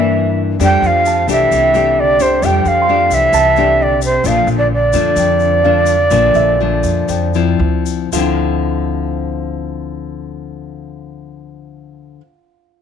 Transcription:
Already playing: G2 E3 A#3 D4 E5
0.59 F2 F3 G3 A3 D4 G4, shaker
0.64 G5
0.82 F2 F3, shaker
0.86 F5
1.06 A5, shaker
1.28 C2 E3 A3 D4 G4 E5, shaker
1.51 C2 C3, shaker
1.74 A3 D4 G4, shaker
1.98 D3 D5
2.20 C3 A3 D4 G4 C5, shaker
2.42 F2 F3 G3 A3 D4 G4 G5, shaker
2.65 F2 F3 F5 G5, shaker
2.82 C6
2.89 A3 D4 G4
3.10 C2 E3, shaker
3.14 E5
3.33 C2 C3 A5, shaker
3.56 A3 D4 G4, shaker
3.80 D3 D5
4.02 C3 C5, shaker
4.24 A#1 A#2 F3 A3 D4 F5, shaker
4.47 A#1, shaker
4.55 D3 D5
4.71 D3 D5
4.93 F2 F3 A3 D4, shaker
5.16 F2, shaker
5.39 shaker
5.64 F3 A3 D4 F5
5.86 shaker
6.11 A#1 A#2 F3 A3 D4, shaker
6.34 A#1 E5, shaker
6.61 F3 A3 D4
6.83 F2, shaker
7.08 F2, shaker
7.34 F3 C4 E4, shaker
7.59 D2
7.86 shaker
8.12 D2 D3 F3 F4, shaker
8.17 C4 E4

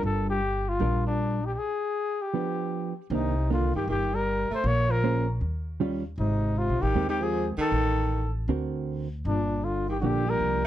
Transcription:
Already playing: G3 D4 F4 A#4
0.03 G1 A4
0.30 G4
0.68 F4
0.80 A#1 G3 D4 F4 A#4
1.07 D4
1.46 G4
1.54 G4
1.58 G#4
2.22 G4
2.34 F3 B3 D4
3.10 C2 C3 D#3 A#3 D4 D#4
3.50 D3 D#3 A#3 D4 F4
3.74 G2 D#3 G4
3.87 G1 D#3 G4
4.13 G3 A#4
4.50 A3 C5, muted upright bass stroke
4.64 A#1 A#3 C#5
4.89 F3 A#4
5.04 A#3 C#4 G#4 C5
5.41 D#2
5.80 D#3 G3 C#4 F4
6.18 G#1 C3 D#4
6.56 C3 F4
6.69 A#1
6.81 A1 D#3 G4
6.94 D#2 G#3 C4 G4 A#4
7.08 D#3 G4
7.20 F3 G#4
7.57 D#3 A4, muted upright bass stroke
7.71 A1
8.48 D2 D3 C4 F#4 A#4
9.25 G1 A#2 D4
9.64 D3 F4
9.89 D#3 G4
9.99 A#1 D3 F3 F#4
10.04 A#3 D4 G4
10.26 G3 A#4
10.40 C2

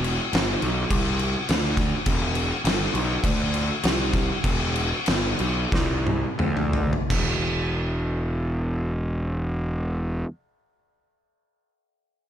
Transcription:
Already playing: E1
0.04 crash
0.33 G1, snare, crash
0.62 B1, crash
0.90 C2, kick, crash
1.19 crash
1.49 D2, snare, crash
1.77 kick, snare, crash
2.06 E1, kick, crash
2.35 crash
2.64 G1, snare, crash
2.94 B1, crash
3.24 D2, kick, crash
3.54 crash
3.83 C2, snare, crash
4.13 kick, snare, crash
4.44 E1, kick, crash
4.76 crash
5.06 G1, snare, crash
5.39 B1, crash
5.72 C2, kick, snare
6.07 high tom
6.39 D2, mid tom
6.57 mid tom
6.73 floor tom
6.93 floor tom
7.10 E1, kick, crash

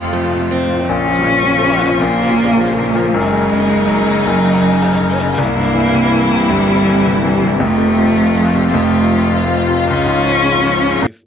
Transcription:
Already playing: F2 C3 F3 A3 F4
0.13 F3 A3
0.51 C4
0.89 A#1 A#2 C#3 F3 A#3 C#4 F4
1.08 F3
1.26 A#2
1.44 F3
1.63 A#2
1.82 F3
2.00 A#1 A#2 A#3
2.20 F3
2.38 A#2
2.57 F3
2.76 A#2 A#3
2.95 F3
3.13 F#1 F#2 F#3 G#3 D#4
3.32 C#3
3.51 F#2
3.70 C#3
3.89 F#2
4.08 C#3
4.25 F#1 F#2 F#3
4.45 C#3
4.62 F#2
4.82 C#3
5.01 F#2
5.19 C#3
5.37 C2 C3 G3 A#3 E4
5.56 G2
5.74 E3
5.94 C3
6.12 E3
6.31 C3
6.49 G1 G2 G3
6.69 G2
6.87 E3
7.05 C3
7.23 E3 G3
7.41 C3
7.59 F1 F2 F3 A3 F4
7.78 C3
7.98 F3
8.15 C3
8.36 F3
8.55 C3
8.69 A#3
8.74 F1 F2 A3
8.92 C3
9.12 F3
9.30 C3
9.48 F3
9.67 C3
9.87 C#2 C#3 F3 G#3 C#4
10.05 G#2
10.25 F3
10.44 C#3
10.62 F3
10.82 C#3
11.01 G#1 G#2 A#3

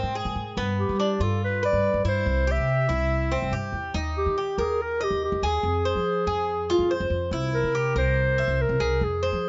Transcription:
Already playing: C4 A#4
0.03 G#2
0.15 G#4
0.25 G#2
0.35 G#2
0.57 G2 B3
0.79 G4
0.89 G3
1.00 D4
1.20 G2 F4 A4
1.44 B4
1.63 B4 D5
1.73 G2
1.94 G2
2.04 G2 E4 C5
2.26 C2
2.47 G4 E5
2.58 C3
2.89 C2 E4
3.32 C4
3.42 C2
3.51 G2 G4
3.72 E2
3.94 D#2 D#4
4.18 G4
4.26 D#3
4.38 G4
4.58 D#2 G#4 A#4
4.81 A#4
5.01 G4 D#5
5.11 D#2
5.24 G4
5.32 D#2
5.42 D#2 G#4
5.63 F2
5.85 C5
5.95 F3
6.27 F2 G#4
6.70 F4
6.79 F2
6.91 C5
7.00 F2
7.10 F2
7.31 C2 E4
7.54 A#4
7.64 C3
7.75 G4
7.95 C2 A#4 C5
8.38 E5
8.48 C2
8.62 A#4
8.69 C2
8.80 C2 G#4
9.01 F2 G#4
9.23 C5
9.33 F3

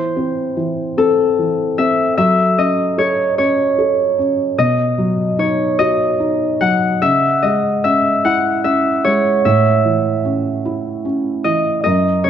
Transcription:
Already playing: E3 C5
0.17 C4
0.57 E3
0.97 C4 A4
1.39 E3
1.78 C4 E5
2.18 F#3 E5
2.58 C#4 D#5
2.98 A4 C#5
3.38 C#4 C#5
3.78 A4
4.18 C#4
4.58 B2 D#5
4.98 F#3
5.39 D#4 C#5
5.79 F#4 D#5
6.20 D#4
6.61 F#3 F#5
7.02 C#3 E5
7.42 G#3 D#5
7.84 C#4 E5
8.25 E4 F#5
8.64 C#4 E5
9.04 G#3 C#5
9.45 A2 E5
9.85 E3
10.25 C#4
10.65 E4
11.05 C#4
11.44 E3 D#5
11.84 F#2 D#5
12.24 C#3 C#5

